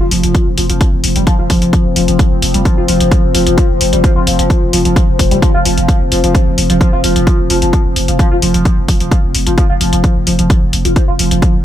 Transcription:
Already playing: ambient pad F3 C4
0.00 808-style bass F1, analog synth lead F4
0.11 808-style bass F1, analog synth lead F3, open hi-hat
0.23 808-style bass F1, analog synth lead F3, closed hi-hat
0.35 analog synth lead F3, kick, closed hi-hat
0.47 808-style bass F1
0.58 808-style bass F1, analog synth lead F3, open hi-hat
0.70 808-style bass F1, analog synth lead F3, closed hi-hat
0.81 analog synth lead F3, kick, closed hi-hat
0.93 808-style bass F1
1.04 808-style bass F1, open hi-hat
1.16 808-style bass F1, analog synth lead G3, closed hi-hat
1.27 analog synth lead F3, kick, closed hi-hat
1.39 808-style bass F1, analog synth lead F4
1.50 808-style bass F1, analog synth lead F3, kick, open hi-hat
1.62 808-style bass F1, analog synth lead F3, closed hi-hat
1.73 analog synth lead F3, kick, closed hi-hat
1.85 808-style bass F1
1.96 808-style bass F1, analog synth lead F3, open hi-hat
2.08 808-style bass F1, analog synth lead F3, closed hi-hat
2.19 analog synth lead F3, kick, closed hi-hat
2.31 808-style bass F1
2.42 808-style bass F1, open hi-hat
2.54 808-style bass F1, analog synth lead G3, closed hi-hat
2.65 analog synth lead F3, kick, closed hi-hat
2.77 808-style bass F1, analog synth lead F4
2.88 808-style bass F1, analog synth lead F3, open hi-hat
3.00 808-style bass F1, analog synth lead F3, closed hi-hat
3.12 analog synth lead F3, kick, closed hi-hat
3.24 808-style bass F1
3.35 808-style bass F1, analog synth lead F3, open hi-hat
3.47 808-style bass F1, analog synth lead F3, closed hi-hat
3.58 analog synth lead F3, kick, closed hi-hat
3.70 808-style bass F1
3.81 808-style bass F1, open hi-hat
3.93 808-style bass F1, analog synth lead G3, closed hi-hat
4.04 analog synth lead F3, kick, closed hi-hat
4.16 808-style bass F1, analog synth lead F4
4.27 808-style bass F1, analog synth lead F3, open hi-hat
4.39 808-style bass F1, analog synth lead F3, closed hi-hat
4.50 analog synth lead F3, kick, closed hi-hat
4.62 808-style bass F1
4.73 808-style bass F1, analog synth lead F3, open hi-hat
4.85 808-style bass F1, analog synth lead F3, closed hi-hat
4.96 analog synth lead F3, kick, closed hi-hat
5.08 808-style bass F1
5.19 808-style bass F1, kick, open hi-hat
5.31 808-style bass F1, analog synth lead G3, closed hi-hat
5.42 analog synth lead F3, kick, closed hi-hat
5.54 808-style bass F1, analog synth lead F4
5.65 808-style bass F1, analog synth lead F3, open hi-hat
5.77 808-style bass F1, analog synth lead F3, closed hi-hat
5.89 analog synth lead F3, kick, closed hi-hat
6.01 808-style bass F1
6.12 808-style bass F1, analog synth lead F3, open hi-hat
6.24 808-style bass F1, analog synth lead F3, closed hi-hat
6.35 kick, closed hi-hat
6.47 808-style bass F1
6.58 808-style bass F1, open hi-hat
6.70 808-style bass F1, analog synth lead F3, closed hi-hat
6.81 analog synth lead F3, kick, closed hi-hat
6.93 808-style bass F1, analog synth lead F4
7.04 808-style bass F1, analog synth lead F3, open hi-hat
7.16 808-style bass F1, analog synth lead F3, closed hi-hat
7.27 analog synth lead F3, kick, closed hi-hat
7.39 808-style bass F1
7.50 808-style bass F1, analog synth lead F3, open hi-hat
7.62 808-style bass F1, analog synth lead F3, closed hi-hat
7.73 analog synth lead F3, kick, closed hi-hat
7.85 808-style bass F1
7.96 808-style bass F1, open hi-hat
8.08 808-style bass F1, analog synth lead F3, closed hi-hat
8.19 analog synth lead F3, kick, closed hi-hat
8.31 808-style bass F1, analog synth lead F4
8.42 808-style bass F1, analog synth lead F3, open hi-hat
8.54 808-style bass F1, analog synth lead F3, closed hi-hat
8.65 analog synth lead F3, kick, closed hi-hat
8.77 808-style bass F1
8.88 808-style bass F1, analog synth lead F3, kick, open hi-hat
9.00 808-style bass F1, analog synth lead F3, closed hi-hat
9.11 analog synth lead F3, kick, closed hi-hat
9.24 808-style bass F1
9.35 808-style bass F1, open hi-hat
9.47 808-style bass F1, analog synth lead F3, closed hi-hat
9.58 analog synth lead F3, kick, closed hi-hat
9.70 808-style bass F1, analog synth lead F4
9.81 808-style bass F1, analog synth lead F3, open hi-hat
9.93 808-style bass F1, analog synth lead F3, closed hi-hat
10.04 analog synth lead F3, kick, closed hi-hat
10.16 808-style bass F1
10.27 808-style bass F1, analog synth lead F3, open hi-hat
10.39 808-style bass F1, analog synth lead F3, closed hi-hat
10.50 analog synth lead F3, kick, closed hi-hat
10.62 808-style bass F1
10.73 808-style bass F1, open hi-hat
10.85 808-style bass F1, analog synth lead F3, closed hi-hat
10.96 analog synth lead F3, kick, closed hi-hat
11.08 808-style bass F1, analog synth lead F4
11.19 808-style bass F1, analog synth lead F3, open hi-hat
11.31 808-style bass F1, analog synth lead F3, closed hi-hat
11.42 analog synth lead F3, kick, closed hi-hat
11.54 808-style bass F1

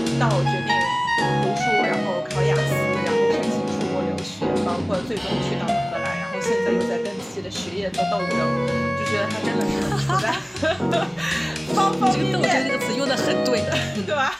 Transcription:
Already playing: grand piano A#3 D#4 E4 G#4 C#5
0.06 upright bass C#2, hi-hat pedal, ride
0.30 snare, ride
0.45 upright bass A#1, soprano saxophone G#5
0.57 upright bass G#1
0.69 upright bass F#1, soprano saxophone A#5
0.81 upright bass B1, soprano saxophone B5, ride
1.05 soprano saxophone A#5, kick
1.17 upright bass C#2, grand piano D#3 G#3 C#4 F#4 B4, hi-hat pedal, ride
1.21 soprano saxophone G#5
1.43 soprano saxophone F5, muted upright bass stroke, ride
1.56 upright bass D#2, ride
1.60 soprano saxophone F#5
1.78 grand piano D#3 G#3 C#4 F#4 B4
1.83 soprano saxophone E5
1.93 upright bass B1, ride
1.99 soprano saxophone D#5
2.22 soprano saxophone F#4
2.30 upright bass C#2, hi-hat pedal, ride
2.35 soprano saxophone A#4
2.44 snare
2.55 soprano saxophone D#5, snare, ride
2.67 upright bass F#2, grand piano D#3 G#3 C#4 F#4 B4
2.72 soprano saxophone C#5
2.93 soprano saxophone B4, ride
3.04 upright bass G#2, snare, ride
3.09 soprano saxophone A#4
3.29 grand piano D#3 G#3 C#4 F#4 B4, kick
3.33 soprano saxophone D#4
3.43 upright bass A#2, hi-hat pedal, ride
3.56 upright bass G#2
3.67 upright bass F#2, snare, ride
3.79 upright bass F#2, grand piano D#3 G#3 C#4 F#4 B4, ride
4.17 upright bass G#2, ride
4.41 grand piano D#3 G#3 C#4 F#4 B4, kick
4.55 upright bass F#2, snare, hi-hat pedal
4.68 snare
4.80 floor tom
4.92 upright bass B1, snare
5.17 kick, crash
5.29 upright bass D#2, grand piano C#3 F#3 B3 F4 G#4
5.67 upright bass C#2, soprano saxophone F5, hi-hat pedal, ride
5.80 upright bass A#1
5.93 upright bass F#1, soprano saxophone C#5
6.05 upright bass F2, ride
6.28 muted upright bass stroke
6.34 soprano saxophone B4
6.42 upright bass F#2, soprano saxophone A#4, ride
6.66 grand piano F3 A#3 D#4 G#4 B4
6.79 upright bass A#2, hi-hat pedal, ride
7.05 ride
7.17 upright bass G#2, snare
7.42 kick
7.55 upright bass F#2, snare, ride
7.80 kick
7.92 upright bass F2, hi-hat pedal, ride
7.97 soprano saxophone F5
8.19 soprano saxophone C#5
8.29 upright bass C#2, grand piano A#2 F3 D#4 G#4 B4, ride
8.57 soprano saxophone B4
8.67 upright bass F#1, soprano saxophone C#5, ride
9.06 upright bass G#1, hi-hat pedal, ride
9.30 ride
9.43 upright bass A#1, grand piano D#3 G#3 C#4 F#4 A#4, hi-hat pedal
9.81 upright bass C#2, ride
10.19 upright bass B1, hi-hat pedal, ride
10.56 upright bass F#2, ride
10.80 grand piano C#3 F#3 B3 E4 A#4
10.94 upright bass E2, ride
11.31 upright bass D#2, hi-hat pedal, ride
11.56 ride
11.67 upright bass D2, grand piano F#3 B3 E4 A#4 D#5, hi-hat pedal
11.93 ride
12.05 upright bass C#2, grand piano D#3 G#3 C#4 F#4 B4, ride
12.43 upright bass B1, soprano saxophone E5, hi-hat pedal, ride
12.69 soprano saxophone C#5
12.80 upright bass A#1, soprano saxophone B4, ride
13.06 soprano saxophone D#5, snare, ride
13.18 upright bass G#1, grand piano D#3 G#3 C#4 F#4 B4, ride
13.55 upright bass F#1, hi-hat pedal, ride
13.81 ride
13.93 upright bass G#1, ride

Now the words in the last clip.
到决定读书，然后考雅思，然后申请出国留学，包括最终去到了荷兰，然后现在又在跟自己的学业做斗争，就觉得他真的是处在。方方方你这个“斗面面争”这个词用的很对，嗯 对吧？